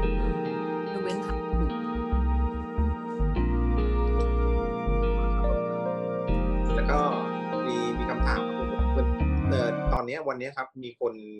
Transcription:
Already playing: F1 A#3 A4 A#4 G5 A#5 D#6
0.03 F3 G#3 A#3 D#4 G4 A#4
0.45 A#3 D#4 G#4
0.86 D#4
1.28 A#1
1.52 A#1
1.70 A#3
1.94 C2
2.12 C2
2.53 D2
2.77 D2
3.19 G#1
3.36 A#1 A#2 G#3 C4 D4 F4 F5 D6
3.78 F3 G#3 D4 G#4
4.19 G#3 A#4
4.62 G1
4.86 G1
5.02 F3 A#4
5.44 D5
5.86 C5
6.28 F1 F3 G#3 A#3 D#4 G4 G5 A#5 D#6
6.69 F3 A#4
7.11 A#3 D#4 G#4
7.53 D#4 C5
7.95 A#1
8.19 A#1
8.36 A#3
8.61 C2
8.78 C2
9.20 D2 D3 F#3 C4 D#4 C5 F#5 D6
9.44 F#2
9.61 D5
9.86 F#1

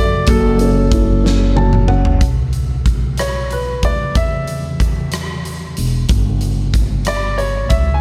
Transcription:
Already playing: F#2 F#3 D4 F#4 A4 D5
0.27 F#1 F#3 A4, kick, closed hi-hat
0.59 C#4, closed hi-hat
0.92 E4, kick, closed hi-hat
1.24 C#4, snare
1.56 F#3 A5, high tom
1.73 mid tom
1.88 C#4 F#5, mid tom
2.05 floor tom
2.21 B1, kick, closed hi-hat
2.53 closed hi-hat
2.86 kick, cross-stick, closed hi-hat
3.18 C#5, cross-stick, closed hi-hat
3.51 B4, closed hi-hat
3.83 D2 D5, kick, closed hi-hat
4.15 E2 E5, kick, closed hi-hat
4.47 closed hi-hat
4.80 kick, closed hi-hat
5.12 cross-stick, closed hi-hat
5.45 closed hi-hat
5.77 E1, closed hi-hat
6.09 G1, kick, closed hi-hat
6.41 closed hi-hat
6.74 kick, closed hi-hat
7.05 D5, cross-stick, closed hi-hat
7.38 C#5, closed hi-hat
7.69 C#2 E5, kick, closed hi-hat
7.94 G#5

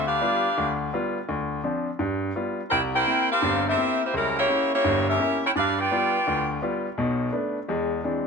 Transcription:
Already playing: D2
0.07 D4 G4 B4 F5
0.21 G3 B3 F4
0.58 D2
0.93 G3 B3 F4
1.29 D2
1.63 F3 C4 D4
1.99 G2
2.36 G3 B3 F4
2.70 C2 E4 A#4 C5 G5
2.94 E4 A#4 C5 G5
3.07 A#3 C4 E4
3.31 C4 G4 A#4 F5
3.42 G1 G2
3.69 C4 G4 A#4 E5
3.77 A#3 C4 E4
4.05 A#3 E4 G4 C5
4.14 C#2 G3 C#4 E4 A#4
4.39 A#3 E4 G4 C#5
4.49 A#3 C#4 E4
4.74 A#3 E4 G4 C#5
4.84 G1 G2
5.09 C#4 G4 A#4 E5
5.20 A#3 C#4 E4
5.46 E4 A#4 C#5 G5
5.56 G2 D4 G4 B4 F5
5.79 F4 B4 D5 G5
5.91 G3 B3 F4
6.27 D2
6.62 G3 B3 F4
6.98 B1 B2
7.32 A3 B3 D4
7.69 E2 G#3
8.04 E3 G#3 C4 D4

